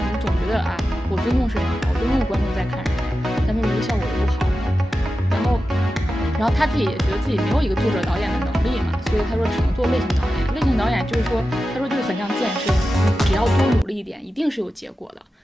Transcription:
0.01 B1, muted clean electric guitar stroke
0.14 C#4
0.27 E1 G#3 B3 E4 F#4, kick
0.53 E2, muted clean electric guitar stroke
0.66 C#4
0.79 E1 G#3 B3 E4 G#4, finger snap, kick
0.92 D#4
1.05 E2, muted clean electric guitar stroke
1.17 G#3 B3 D#4 E4 F#4
1.31 E1, kick
1.56 E2 G#3 B3 C#4 E4 G#4
1.82 C#2, finger snap, kick
1.95 G#3 B3 E4 F#4
2.08 F#1, muted clean electric guitar stroke
2.21 C#4
2.34 B1 F#3 B3 D#4 F#4, kick
2.60 B2, muted clean electric guitar stroke
2.73 C#4
2.86 B1 F#3 B3 D#4 G#4, finger snap, kick
2.99 D#4, finger snap
3.12 B2, muted clean electric guitar stroke
3.24 F#3 B3 D#4 F#4
3.38 B1, kick
3.63 B2 F#3 B3 C#4 D#4 F#4
3.89 G#2, finger snap, kick
4.02 F#3 B3 D#4 F#4
4.15 C#2, muted clean electric guitar stroke
4.28 B3
4.41 F#1 G#3 A#3 C#4 F#4, kick
4.67 F#2, muted clean electric guitar stroke
4.80 C#4
4.93 F#1 G#3 A#3 C#4 G#4, finger snap, kick
5.06 D#4
5.19 F#2, muted clean electric guitar stroke
5.31 G#3 A#3 C#4 D#4 E4
5.44 F#1, kick
5.70 F#2 G#3 A#3 C#4 F#4
5.96 D#2, finger snap, kick
6.09 G#3 A#3 C#4 E4
6.22 D#2, muted clean electric guitar stroke
6.35 C#4
6.48 G#1 G#3 B3 D#4 G#4, kick
6.74 G#2, muted clean electric guitar stroke
6.87 C#4
6.99 G#1 G#3 B3 D#4 G#4, finger snap, kick
7.13 D#4
7.25 G#2, muted clean electric guitar stroke
7.38 G#3 B3 D#4 G#4
7.51 G#1, kick
7.77 G#2 G#3 B3 C#4 D#4 G#4
8.03 D#2, finger snap, kick
8.16 G#3 B3 D#4 G#4
8.29 B1, muted clean electric guitar stroke
8.42 C#4
8.55 E1 G#3 B3 E4 F#4, kick
8.81 E2, muted clean electric guitar stroke
8.94 C#4
9.06 E1 G#3 B3 E4 F#4, finger snap, kick
9.19 D#4
9.32 E2, muted clean electric guitar stroke
9.45 G#3 B3 D#4 E4 G#4
9.58 E1, kick
9.84 E2 G#3 B3 C#4 E4 F#4
10.10 C#2, finger snap, kick
10.23 G#3 B3 E4 F#4
10.36 F#1, muted clean electric guitar stroke
10.49 C#4
10.62 B1 F#3 B3 D#4 F#4, kick
10.88 B2, muted clean electric guitar stroke
11.01 C#4
11.13 B1 F#3 B3 D#4 F#4, finger snap, kick
11.26 D#4, finger snap
11.39 B2, muted clean electric guitar stroke
11.52 F#3 B3 D#4 G#4
11.65 reverse cymbal
11.91 F#3 B3 C#4 D#4 F#4
12.30 F#3 B3 D#4 G#4
12.43 muted clean electric guitar stroke
12.56 C#4
12.68 F#1 F#3 G#3 A#3 C#4 F#4 G#4 A#4, kick, crash
12.81 closed hi-hat
12.94 F#2 A#5, muted clean electric guitar stroke, open hi-hat
13.07 C#4, closed hi-hat
13.20 F#1 G#4, kick, snare, clap
13.33 D#4 F#5, closed hi-hat
13.46 F#2 G#3 A#3 C#4 F#4 A#5, muted clean electric guitar stroke, open hi-hat
13.59 D#4 B5, closed hi-hat
13.72 F#1, kick

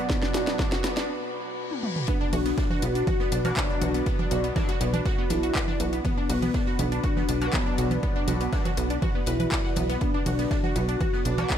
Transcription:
Already playing: B2 F#3 B3 D4 F#4 B4 D5 B5
0.09 B3, kick, snare, closed hi-hat
0.22 D4, snare
0.34 B1 F#4, snare, closed hi-hat
0.47 B3, snare, closed hi-hat
0.59 B2 F#3 D4, kick, snare, closed hi-hat
0.72 F#4, snare, closed hi-hat
0.84 B1 B3, snare, closed hi-hat
0.97 D4, snare, closed hi-hat
1.09 reverse cymbal
1.71 high tom
1.83 mid tom
1.96 mid tom
2.08 B3 D4 F#4 B4 D5 B5, kick, closed hi-hat, ride
2.21 D4
2.33 B1 F#4, closed hi-hat, open hi-hat, low conga
2.46 B3, snare, closed hi-hat
2.57 D4, kick, snare, closed hi-hat, ride
2.70 F#4, snare, low conga
2.82 B1 B3 F#4, closed hi-hat, ride
2.95 D4, closed hi-hat
3.07 F#4, kick, closed hi-hat, ride, low conga
3.19 B3, snare
3.32 B1 D4, closed hi-hat, ride
3.45 B2 F#3 D4 F#4, closed hi-hat, ride, low conga
3.57 D4 B4, kick, snare, clap, closed hi-hat, ride
3.70 D4
3.81 B1 F#4, closed hi-hat, ride, low conga
3.94 B3, closed hi-hat, ride
4.06 B3, kick, closed hi-hat, ride
4.19 D4, ride, low conga
4.31 B1 F#4, snare, closed hi-hat, ride
4.44 B3, closed hi-hat, ride
4.56 B2 F#3 D4, kick, snare, closed hi-hat, ride, low conga
4.69 F#4, snare, closed hi-hat
4.81 B1 B3, closed hi-hat, ride
4.94 D4, closed hi-hat, low conga
5.05 F#4, kick, snare, closed hi-hat, ride
5.18 B3
5.30 B1 D4 E4, snare, closed hi-hat, ride, low conga
5.43 F#4, closed hi-hat
5.55 B4, kick, snare, clap, closed hi-hat, ride
5.68 D4, snare, low conga
5.80 B1 F#4, closed hi-hat, ride
5.93 B3, closed hi-hat
6.05 B3, kick, closed hi-hat, ride, low conga
6.17 D4
6.29 B1 F#4, closed hi-hat, open hi-hat
6.42 B3, snare, closed hi-hat, low conga
6.54 D4, kick, snare, closed hi-hat, ride
6.66 F#4, snare
6.79 B1 B3 D4, closed hi-hat, ride, low conga
6.92 D4, closed hi-hat
7.03 F#4, kick, closed hi-hat, ride
7.16 B3, snare, low conga
7.29 B1 D4, closed hi-hat, ride
7.41 B2 F#3 D4 F#4, closed hi-hat, ride
7.53 B3 B4, kick, snare, clap, closed hi-hat, ride, low conga
7.66 D4
7.78 B1 F#4, closed hi-hat, ride
7.91 B3, closed hi-hat, ride, low conga
8.03 B3, kick, closed hi-hat, ride
8.16 D4, ride
8.28 B1 F#4, snare, closed hi-hat, ride, low conga
8.40 B3, closed hi-hat, ride
8.53 B2 F#3 D4, kick, snare, closed hi-hat, ride
8.65 F#4, snare, closed hi-hat, low conga
8.77 B1 B3, closed hi-hat, ride
8.90 D4, closed hi-hat
9.02 F#4, kick, closed hi-hat, ride, low conga
9.15 B3
9.26 B1 E4 B4, snare, closed hi-hat, ride
9.40 B4, closed hi-hat, low conga
9.51 D5, kick, snare, clap, closed hi-hat, ride
9.64 F#5, snare
9.76 B1 B3, closed hi-hat, ride, low conga
9.89 B3, snare, closed hi-hat
10.01 B3 D4 F#5, kick, closed hi-hat, ride
10.14 D4
10.26 B1 F#4, closed hi-hat, open hi-hat, low conga
10.39 B3, snare, closed hi-hat
10.51 D4, kick, snare, closed hi-hat, ride
10.63 F#4, snare, low conga
10.76 B1 B3 F#4, closed hi-hat, ride
10.89 D4, closed hi-hat
11.01 F#4, kick, closed hi-hat, ride, low conga
11.13 B3, snare
11.25 B1 D4, closed hi-hat, ride
11.38 B2 F#3 D4 F#4, closed hi-hat, ride, low conga
11.50 D4 B4, kick, snare, clap, closed hi-hat, ride

